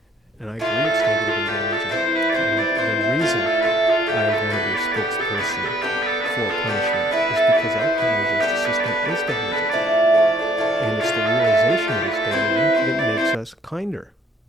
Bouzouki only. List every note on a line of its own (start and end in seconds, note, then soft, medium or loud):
0.59 1.00 A2 medium
0.59 1.02 D3 medium
0.59 1.03 A3 medium
0.59 1.03 F4 medium
1.01 1.27 A2 soft
1.01 1.28 D3 medium
1.01 1.28 A3 medium
1.01 1.25 F4 medium
1.26 1.46 D3 soft
1.26 1.47 A3 soft
1.26 1.46 F4 soft
1.46 1.71 A2 medium
1.46 1.72 D3 medium
1.46 1.72 A3 medium
1.46 1.69 F4 medium
1.71 1.90 D3 soft
1.71 1.91 A3 soft
1.71 1.89 F4 soft
1.89 2.31 G2 medium
1.89 2.33 E3 medium
1.89 2.34 C4 medium
1.89 2.34 E4 medium
2.32 2.58 G2 soft
2.32 2.59 E3 soft
2.32 2.58 C4 medium
2.32 2.56 E4 medium
2.57 2.76 E3 soft
2.57 2.77 C4 soft
2.57 2.76 E4 soft
2.75 3.01 G2 medium
2.75 3.02 E3 medium
2.75 3.02 C4 medium
2.75 3.00 E4 medium
3.01 3.21 E3 soft
3.01 3.21 C4 soft
3.01 3.20 E4 soft
3.19 3.61 A2 medium
3.19 3.63 D3 medium
3.19 3.64 A3 medium
3.19 3.65 F4 medium
3.62 3.88 A2 soft
3.62 3.89 D3 soft
3.62 3.88 A3 medium
3.62 3.86 F4 soft
3.87 4.07 D3 soft
3.87 4.08 A3 soft
3.87 4.07 F4 soft
4.07 4.32 A2 medium
4.07 4.33 D3 medium
4.07 4.32 A3 medium
4.07 4.30 F4 medium
4.32 4.50 D3 soft
4.32 4.52 A3 soft
4.32 4.51 F4 soft
4.50 4.93 A2 medium
4.50 4.95 D3 medium
4.50 4.96 B3 medium
4.50 4.97 G4 medium
4.94 5.19 A2 medium
4.94 5.20 D3 medium
4.94 5.20 B3 medium
4.94 5.18 G4 medium
5.19 5.38 D3 soft
5.19 5.39 B3 soft
5.19 5.38 G4 soft
5.38 5.63 A2 medium
5.38 5.64 D3 medium
5.38 5.64 B3 medium
5.38 5.62 G4 medium
5.63 5.82 D3 soft
5.63 5.83 B3 soft
5.63 5.82 G4 soft
5.82 6.23 G2 medium
5.82 6.25 D3 medium
5.82 6.26 B3 medium
5.82 6.26 D4 medium
6.24 6.50 G2 soft
6.24 6.50 D3 medium
6.24 6.49 B3 medium
6.24 6.48 D4 medium
6.49 6.68 D3 soft
6.49 6.68 B3 soft
6.49 6.68 D4 soft
6.67 7.10 G2 medium
6.67 7.11 D3 medium
6.67 7.12 B3 medium
6.67 7.13 D4 medium
7.11 7.54 G2 medium
7.11 7.55 E3 medium
7.11 7.57 B3 medium
7.11 7.56 E4 medium
7.55 7.80 G2 soft
7.55 7.81 E3 soft
7.55 7.80 B3 soft
7.55 7.79 E4 medium
7.80 7.98 E3 soft
7.80 7.99 B3 soft
7.80 7.99 E4 soft
7.98 8.23 G2 medium
7.98 8.24 E3 medium
7.98 8.23 B3 medium
7.98 8.21 E4 medium
8.22 8.41 E3 soft
8.22 8.40 B3 soft
8.22 8.42 E4 soft
8.40 8.83 G2 medium
8.40 8.86 D3 medium
8.40 8.85 B3 medium
8.40 8.87 D4 medium
8.84 9.10 G2 medium
8.84 9.11 D3 medium
8.84 9.10 B3 medium
8.84 9.08 D4 medium
9.10 9.28 D3 soft
9.10 9.28 B3 soft
9.10 9.29 D4 soft
9.28 9.53 G2 medium
9.28 9.54 D3 medium
9.28 9.53 B3 medium
9.28 9.51 D4 medium
9.52 9.72 D3 soft
9.52 9.72 B3 soft
9.52 9.72 D4 soft
9.71 10.13 A2 medium
9.71 10.15 F3 medium
9.71 10.16 A3 medium
9.71 10.17 D4 medium
10.14 10.40 A2 medium
10.14 10.40 F3 soft
10.14 10.40 A3 medium
10.14 10.38 D4 medium
10.39 10.57 F3 soft
10.39 10.59 A3 soft
10.39 10.58 D4 soft
10.57 10.83 A2 medium
10.57 10.84 F3 medium
10.57 10.83 A3 medium
10.57 10.81 D4 medium
10.82 11.02 F3 soft
10.82 11.02 A3 soft
10.82 11.01 D4 soft
11.01 11.43 A2 medium
11.01 11.45 D3 medium
11.01 11.45 A3 medium
11.01 11.46 F4 medium
11.44 11.70 A2 medium
11.44 11.70 D3 soft
11.44 11.70 A3 medium
11.44 11.68 F4 medium
11.70 11.88 D3 soft
11.70 11.89 A3 soft
11.70 11.88 F4 soft
11.88 12.31 A2 medium
11.88 12.32 D3 medium
11.88 12.32 A3 medium
11.88 12.33 F4 medium
12.31 12.74 G2 medium
12.31 12.75 E3 medium
12.31 12.76 C4 medium
12.31 12.76 E4 medium
12.75 13.00 G2 medium
12.75 13.00 E3 medium
12.75 13.00 C4 medium
12.75 12.98 E4 medium
12.99 13.18 E3 soft
12.99 13.18 C4 soft
12.99 13.18 E4 soft
13.18 13.35 G2 medium
13.18 13.35 E3 medium
13.18 13.35 C4 medium
13.18 13.35 E4 medium